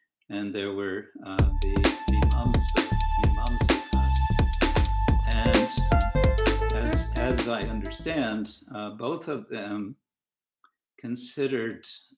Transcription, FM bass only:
1.39 1.71 D1 loud
1.76 1.83 D1 medium
2.08 2.41 C2 medium
2.46 2.74 D1 medium
2.92 3.21 D1 medium
3.24 3.56 D1 loud
3.61 3.68 D1 medium
3.93 4.25 C2 medium
4.30 4.78 D1 medium
4.76 5.05 G1 loud
5.08 5.41 G1 loud
5.46 5.53 G1 medium
5.78 6.10 F1 medium
6.15 6.63 G1 medium
6.61 6.90 A1 medium
6.93 7.25 A1 loud
7.30 7.37 A1 medium
7.62 7.94 G1 medium
8.00 8.47 A1 medium
8.46 8.74 E2 medium

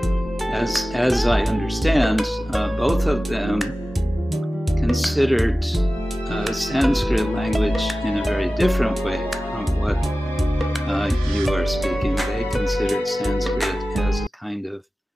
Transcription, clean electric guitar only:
0.00 0.40 C5 loud
0.41 1.07 A4 medium
1.12 1.61 A4 medium
1.61 1.79 G4 medium
2.19 2.41 B4 medium
2.55 3.22 C#5 loud
6.84 7.55 B4 loud
7.55 8.27 E5 loud
8.27 8.62 D#5 loud
8.63 9.65 C#5 medium
11.48 11.80 D5 loud
11.84 12.56 C#5 loud
12.55 13.62 B4 loud
13.62 13.98 A4 medium
13.98 14.27 G#4 medium

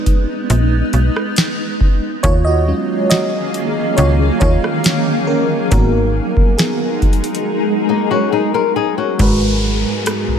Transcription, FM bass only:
0.50 0.83 A#1 loud
0.94 1.10 B1 medium
2.24 2.73 D#2 loud
3.98 4.31 C#2 loud
4.41 4.58 D#2 loud
5.72 6.21 G#1 loud
9.20 9.85 G#1 loud
10.28 10.37 B1 soft

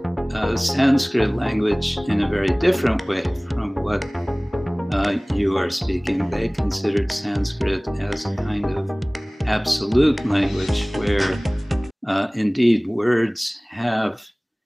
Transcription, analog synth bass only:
0.04 0.15 F2 medium
0.17 0.38 F1 loud
0.43 0.53 F1 loud
0.56 1.08 F2 medium
1.20 1.61 C2 medium
1.71 2.02 F1 loud
2.09 2.20 F2 loud
2.22 2.43 F1 loud
2.48 2.59 F1 loud
2.61 3.13 F2 medium
3.25 3.67 F2 medium
3.76 4.08 F1 loud
4.15 4.25 F2 loud
4.28 4.48 F1 loud
4.53 4.64 F1 loud
4.66 5.18 F2 medium
5.30 5.72 F2 medium
5.81 6.13 F1 loud
6.20 6.30 F2 loud
6.33 6.53 F1 loud
6.58 6.69 G1 loud
6.71 7.23 G2 medium
7.35 7.77 A#1 medium
7.87 8.18 G1 loud
8.25 8.35 G2 medium
8.38 8.59 G1 loud
8.63 8.74 G1 loud
8.76 9.28 G2 medium
9.40 9.82 A#1 medium
9.92 10.23 G1 loud
10.30 10.40 G2 loud
10.43 10.64 G1 loud
10.69 11.10 G#1 loud
11.20 11.41 G#1 medium
11.46 11.87 G#1 loud

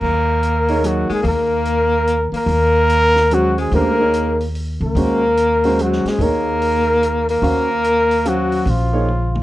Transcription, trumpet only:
0.00 0.88 A#4 medium
0.87 1.11 F#4 medium
1.14 1.25 G#4 medium
1.28 2.31 A#4 medium
2.37 3.35 A#4 loud
3.34 3.59 F#4 medium
3.60 3.73 G#4 medium
3.75 4.47 A#4 loud
4.83 5.84 A#4 loud
5.82 6.11 F#4 medium
6.09 6.24 G#4 medium
6.23 7.29 A#4 loud
7.30 8.29 A#4 loud
8.28 8.71 F#4 medium
8.70 9.42 F4 medium

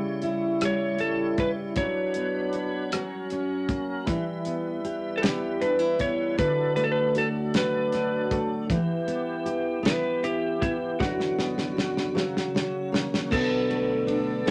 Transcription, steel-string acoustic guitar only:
0.00 1.76 C#3 medium
0.00 0.61 G3 medium
0.23 1.84 E4 medium
0.62 1.37 G3 medium
1.00 1.84 C#4 medium
1.38 1.84 G3 medium
1.76 2.92 F#3 medium
2.16 3.00 B3 medium
2.54 3.00 F#4 medium
2.93 4.07 F#3 medium
3.32 4.16 C#4 medium
3.70 4.16 A#3 soft
4.07 6.38 E3 medium
4.46 5.22 B3 soft
4.84 6.46 G4 medium
5.23 5.97 B3 medium
5.62 5.79 D4 medium
5.79 6.45 E4 soft
5.99 6.46 B3 medium
6.38 8.69 D3 medium
6.76 8.30 A3 medium
7.15 8.77 F#4 medium
7.54 8.69 F#3 medium
7.94 8.78 D4 medium
8.31 8.77 A3 medium
8.70 10.99 E3 medium
9.07 9.82 B3 medium
9.46 11.08 G4 medium
9.83 10.60 B3 medium
10.23 11.08 E4 medium
10.62 11.08 B3 soft
10.99 12.14 F#3 medium
11.38 12.23 B3 medium
11.77 14.50 F#4 medium
12.15 14.50 F#3 medium
12.55 13.39 C#4 medium
12.92 13.39 A#3 medium
13.31 14.50 B2 medium
13.70 14.45 A3 medium
14.07 14.50 D4 medium
14.46 14.50 A3 medium

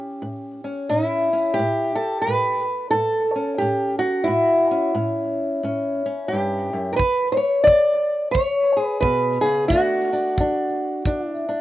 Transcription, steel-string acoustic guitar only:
0.00 0.18 A2 medium
0.00 0.64 C#4 soft
0.00 1.53 G4 medium
0.22 0.85 A2 medium
0.64 1.33 C#4 soft
0.89 1.53 A2 medium
0.89 1.95 E4 medium
1.33 1.57 C#4 soft
1.54 2.65 G4 medium
1.59 2.21 A2 medium
1.95 2.21 A4 medium
2.22 2.90 B4 medium
2.27 2.89 A2 medium
2.91 3.56 A2 medium
2.91 4.23 A4 medium
3.35 4.26 C#4 soft
3.58 4.24 A2 medium
3.58 3.98 G4 medium
3.99 4.95 F#4 medium
4.24 4.91 A2 medium
4.24 6.92 E4 medium
4.71 4.94 C#4 soft
4.95 5.58 A2 medium
4.95 5.63 C#4 soft
5.63 6.26 A2 medium
5.63 6.05 C#4 soft
6.06 6.97 C#4 soft
6.28 6.98 G4 medium
6.32 6.73 G2 medium
6.73 6.99 F#2 medium
6.93 6.96 A#4 medium
6.93 7.30 B4 medium
6.99 7.62 E2 medium
7.32 7.37 C5 medium
7.37 7.63 C#5 medium
7.64 8.30 E2 medium
7.64 8.31 D5 loud
8.31 8.97 E2 medium
8.31 8.83 C#5 loud
8.77 9.40 G#4 soft
8.83 9.00 B4 loud
9.01 9.42 B2 medium
9.01 9.70 B4 medium
9.41 9.70 C#3 medium
9.41 9.68 G#4 medium
9.68 10.33 D3 medium
9.68 11.60 A3 soft
9.68 11.28 F#4 loud
9.73 10.12 D4 soft
10.13 10.39 D4 soft
10.39 11.02 D3 medium
10.39 11.05 D4 soft
11.06 11.60 D3 medium
11.06 11.48 D4 soft
11.28 11.60 E4 loud
11.49 11.60 D4 soft

